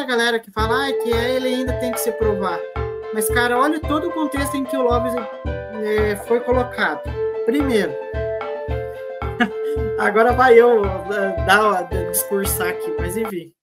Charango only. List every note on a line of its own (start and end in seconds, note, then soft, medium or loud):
0.59 0.86 E4 medium
0.59 0.86 A4 medium
0.59 0.86 C5 medium
0.59 0.85 E5 medium
0.59 0.87 A5 medium
0.86 1.00 E4 medium
0.86 1.00 A4 medium
0.86 1.00 E5 medium
0.86 0.99 A5 medium
1.00 1.13 E4 soft
1.00 1.14 A4 soft
1.00 1.13 A5 medium
1.14 1.40 E4 medium
1.14 1.40 A4 medium
1.14 1.40 C5 medium
1.14 1.39 E5 medium
1.14 1.40 A5 medium
1.40 1.54 E4 medium
1.40 1.53 A4 medium
1.40 1.53 E5 soft
1.40 1.52 A5 medium
1.53 1.67 E4 soft
1.53 1.67 A4 soft
1.53 1.67 A5 soft
1.67 1.94 E4 medium
1.67 1.94 A4 medium
1.67 1.94 C5 medium
1.67 1.93 E5 medium
1.67 1.94 A5 medium
1.95 2.08 E4 medium
1.95 2.08 A4 medium
1.95 2.08 E5 medium
1.95 2.06 A5 medium
2.07 2.22 E4 soft
2.07 2.20 A4 soft
2.07 2.21 A5 soft
2.21 2.48 A4 medium
2.21 2.48 C5 medium
2.21 2.48 F5 medium
2.49 2.62 A4 medium
2.49 2.62 C5 medium
2.49 2.61 F5 medium
2.62 2.75 C5 soft
2.62 2.75 F5 soft
2.75 3.01 A4 medium
2.75 3.02 C5 medium
2.75 3.02 F5 medium
3.02 3.16 A4 medium
3.02 3.15 C5 medium
3.02 3.15 F5 medium
3.16 3.29 C5 soft
3.16 3.29 F5 soft
3.29 3.54 A4 medium
3.29 3.55 C5 medium
3.29 3.55 F5 medium
3.55 3.69 A4 medium
3.55 3.70 C5 medium
3.55 3.69 F5 medium
3.70 3.82 C5 soft
3.70 3.83 F5 soft
3.83 4.09 E4 medium
3.83 4.10 G4 medium
3.83 4.08 C5 medium
3.83 4.09 E5 medium
3.83 4.09 C6 medium
4.09 4.24 E4 medium
4.09 4.23 C5 medium
4.09 4.24 E5 medium
4.09 4.23 C6 medium
4.25 4.37 E4 soft
4.25 4.37 E5 soft
4.25 4.37 C6 soft
4.38 4.64 E4 medium
4.38 4.65 G4 medium
4.38 4.63 C5 medium
4.38 4.64 E5 medium
4.38 4.65 C6 medium
4.65 4.78 E4 soft
4.65 4.78 C5 medium
4.65 4.77 E5 medium
4.65 4.76 C6 medium
4.78 4.91 E4 soft
4.78 4.92 E5 soft
4.78 4.91 C6 soft
4.92 5.18 E4 medium
4.92 5.18 G4 medium
4.92 5.17 C5 medium
4.92 5.18 E5 medium
4.92 5.18 C6 medium
5.18 5.32 E4 medium
5.18 5.32 C5 medium
5.18 5.32 E5 medium
5.18 5.31 C6 medium
5.32 5.46 E4 soft
5.32 5.46 E5 soft
5.32 5.46 C6 soft
5.46 5.72 G4 medium
5.46 5.72 B4 medium
5.46 5.73 D5 medium
5.46 5.71 G5 medium
5.46 5.73 B5 medium
5.73 5.86 B4 medium
5.73 5.86 D5 medium
5.73 5.86 G5 medium
5.73 5.85 B5 medium
5.86 5.98 B4 soft
5.86 5.99 D5 soft
5.86 5.99 B5 soft
5.99 6.26 G4 medium
5.99 6.25 B4 medium
5.99 6.26 D5 medium
5.99 6.24 G5 medium
5.99 6.27 B5 medium
6.26 6.40 B4 medium
6.26 6.40 D5 medium
6.26 6.39 G5 medium
6.26 6.39 B5 medium
6.40 6.53 B4 soft
6.40 6.53 D5 soft
6.40 6.53 B5 soft
6.53 6.80 G4 medium
6.53 6.80 B4 medium
6.53 6.80 D5 medium
6.53 6.79 G5 medium
6.53 6.81 B5 medium
6.81 6.94 B4 medium
6.81 6.93 D5 medium
6.81 6.94 G5 medium
6.81 6.93 B5 medium
6.94 7.08 B4 soft
6.94 7.07 D5 soft
6.94 7.07 B5 soft
7.07 7.33 E4 medium
7.07 7.34 A4 medium
7.07 7.34 C5 medium
7.07 7.33 E5 medium
7.07 7.34 A5 medium
7.34 7.47 E4 medium
7.34 7.47 A4 medium
7.34 7.47 E5 medium
7.34 7.46 A5 medium
7.47 7.60 E4 soft
7.47 7.60 A4 soft
7.47 7.61 A5 soft
7.61 7.87 E4 medium
7.61 7.88 A4 medium
7.61 7.88 C5 medium
7.61 7.86 E5 medium
7.61 7.88 A5 medium
7.87 8.02 E4 medium
7.87 8.01 A4 medium
7.87 8.01 E5 medium
7.87 8.00 A5 medium
8.01 8.13 E4 soft
8.01 8.14 A4 soft
8.01 8.14 A5 soft
8.14 8.41 E4 medium
8.14 8.42 A4 medium
8.14 8.41 C5 medium
8.14 8.41 E5 medium
8.14 8.42 A5 medium
8.42 8.55 E4 medium
8.42 8.54 A4 medium
8.42 8.55 E5 medium
8.42 8.54 A5 medium
8.55 8.69 E4 soft
8.55 8.68 A4 soft
8.55 8.68 A5 soft
8.70 8.94 A4 medium
8.70 8.95 C5 medium
8.70 8.96 F5 medium
8.95 9.09 A4 medium
8.95 9.09 C5 medium
8.95 9.08 F5 medium
9.10 9.21 C5 soft
9.10 9.22 F5 soft
9.22 9.49 A4 medium
9.22 9.49 C5 medium
9.22 9.50 F5 medium
9.50 9.63 A4 medium
9.50 9.63 C5 medium
9.50 9.62 F5 medium
9.63 9.76 C5 soft
9.63 9.76 F5 medium
9.77 10.01 A4 medium
9.77 10.02 C5 medium
9.77 10.02 F5 medium
10.02 10.16 A4 medium
10.02 10.17 C5 medium
10.02 10.14 F5 medium
10.16 10.28 C5 soft
10.16 10.29 F5 soft
10.29 10.55 E4 medium
10.29 10.56 G4 medium
10.29 10.56 C5 medium
10.29 10.55 E5 medium
10.29 10.56 G5 medium
10.56 10.70 E4 medium
10.56 10.69 C5 medium
10.56 10.70 E5 medium
10.56 10.69 G5 medium
10.70 10.84 E4 soft
10.70 10.84 C5 soft
10.70 10.84 G5 soft
10.84 11.10 E4 medium
10.84 11.11 G4 medium
10.84 11.10 C5 medium
10.84 11.09 E5 medium
10.84 11.11 G5 medium
11.11 11.24 E4 medium
11.11 11.23 C5 medium
11.11 11.24 E5 medium
11.11 11.23 G5 medium
11.24 11.37 E4 soft
11.24 11.36 C5 soft
11.24 11.37 G5 soft
11.38 11.62 E4 medium
11.38 11.64 G4 medium
11.38 11.63 C5 medium
11.38 11.62 E5 medium
11.38 11.64 G5 medium
11.63 11.77 E4 medium
11.63 11.78 C5 medium
11.63 11.77 E5 soft
11.63 11.76 G5 medium
11.78 11.90 E4 soft
11.78 11.90 C5 soft
11.78 11.90 G5 soft
11.91 12.16 E4 medium
11.91 12.17 A4 medium
11.91 12.17 C5 medium
11.91 12.16 E5 medium
11.91 12.17 A5 medium
12.17 12.30 E4 medium
12.17 12.30 C5 medium
12.17 12.31 E5 medium
12.17 12.29 A5 medium
12.31 12.42 E4 soft
12.31 12.43 C5 soft
12.31 12.43 A5 soft
12.43 12.69 E4 medium
12.43 12.69 A4 medium
12.43 12.69 C5 medium
12.43 12.68 E5 medium
12.43 12.69 A5 medium
12.69 12.84 E4 medium
12.69 12.83 C5 medium
12.69 12.84 E5 medium
12.69 12.83 A5 medium
12.84 12.97 E4 soft
12.84 12.97 C5 soft
12.84 12.97 A5 soft
12.97 13.23 E4 medium
12.97 13.23 A4 medium
12.97 13.24 C5 medium
12.97 13.23 E5 medium
12.97 13.24 A5 medium
13.24 13.30 E4 medium
13.24 13.30 C5 medium
13.24 13.30 E5 medium
13.24 13.30 A5 medium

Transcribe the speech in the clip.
a galera que fala ah, que é, ele ainda tem que se provar. Mas, cara, olha todo o contexto em que o Love é, foi colocado. Primeiro, agora vai eu é, dar, discursar aqui, mas enfim,